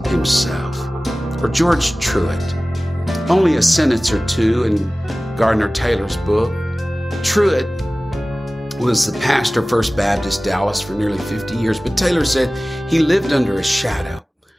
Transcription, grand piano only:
\new Staff \with { instrumentName = "Grand piano" } { \time 6/8 \key f \major \tempo 4. = 59 << { c4. c4. | r2 a''8 e''8 | r2 r16 <g' e''>16 g''16 <a' f''>16~ | <a' f''>16 r2 r8. |
des4. r4. | g,4. r4. | c4. r4. | } \\ { <bes f' g' c''>4. <bes e' g' c''>4. | <a e' f' c''>4. <a e' f' d''>4. | <a e' f' b' c''>4. <a e' f' c''>4. | <f c' f' c''>4. <a c' f' bes' c''>4. |
<aes des' f' des''>4. <aes des' f' ees''>4. | <g d' f' b'>4. <g d' f' b'>4. | <g c' e' b' c''>4. <g c' e' b' c''>4. | } >> }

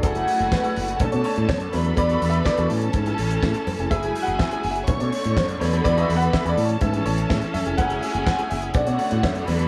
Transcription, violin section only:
\new Staff \with { instrumentName = "Violin section" } { \time 4/4 \key fis \minor \tempo 4 = 124 <fis' fis''>2 <a' a''>4. <b' b''>8~ | <b' b''>4. <a' a''>2~ <a' a''>8 | <gis' gis''>2 <cis'' cis'''>4. <b' b''>8~ | <b' b''>4. <a' a''>2~ <a' a''>8 |
<gis' gis''>2 <fis' fis''>4. <b' b''>8 | }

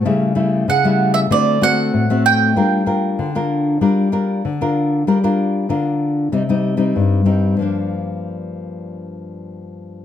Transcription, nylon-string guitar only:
\new Staff \with { instrumentName = "Nylon-string guitar" } { \time 4/4 \key g \minor \tempo 4 = 96 << { <g a e'>8 <g a e'>8 r16 <g a e'>8. <a c' fis'>8 <a c' fis'>8. <a c' fis'>8. | <d' f' bes'>8 <d' f' bes'>8. <d' f' bes'>8. <d' f' bes'>8 <d' f' bes'>8 r16 <d' f' bes'>8. | <d' f' bes'>16 <d' f' bes'>8. <d' f' bes'>4 <g c' ees'>16 <g c' ees'>8 <g c' ees'>8. <g c' ees'>8 | <g, f bes d'>1 | } \\ { cis4 cis4 d4 a,4 | g4 d4 g4 d4 | g4 d4 c4 g,4 | r1 | } >> }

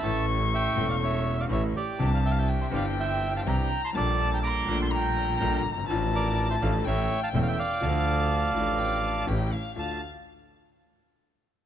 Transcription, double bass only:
\new Staff \with { instrumentName = "Double bass" } { \clef bass \time 4/4 \key d \minor \tempo 4 = 123 a,,4. e,,4. a,,8 r8 | c,4. g,,4. c,8 r8 | bes,,4. bes,,4. bes,,8 g,,8 | a,,4. a,,8 a,,8 r8 e,,8 r8 |
d,4. a,,4. a,,8 r8 | d,8 r2. r8 | }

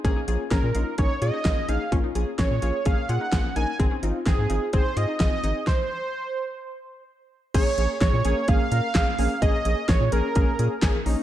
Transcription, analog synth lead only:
\new Staff \with { instrumentName = "Analog synth lead" } { \time 4/4 \key bes \minor \tempo 4 = 128 r4 bes'4 des''8 ees''4 f''8 | r4 des''4 f''8 ges''4 aes''8 | r4 aes'4 c''8 ees''8 ees''4 | c''2. r4 |
des''4 des''4 f''2 | ees''4 des''8 bes'2 r8 | }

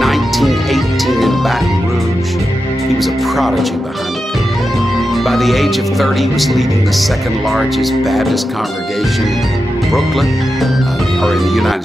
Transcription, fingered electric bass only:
\new Staff \with { instrumentName = "Fingered electric bass" } { \clef bass \time 6/8 \key c \minor \tempo 4. = 51 bes,,8 ees,8 c,8 c,8 f,4 | c,4. r4 bes,,8 | bes,,4 g,4 c,8 d,8 | c,4. r4 bes,,8~ |
bes,,8 ees,8 c,8 c,8 f,4 | }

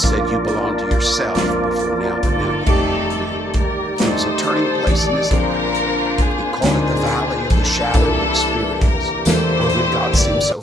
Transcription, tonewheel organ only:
\new Staff \with { instrumentName = "Tonewheel organ" } { \time 6/8 \key bes \major \tempo 4. = 46 << { <d' f' bes'>2~ <d' f' bes'>8 r8 | <ees g g' d''>2. | <d bes c' g' c''>2. | <e bes d' g'>2. | } \\ { <bes d''>2. | r2. | r2. | r2. | } >> }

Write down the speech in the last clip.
said, You belong to yourself before now, but now you belong to me. And it was a turning place in his life. He called it the valley of the shadow experience, where when God seemed so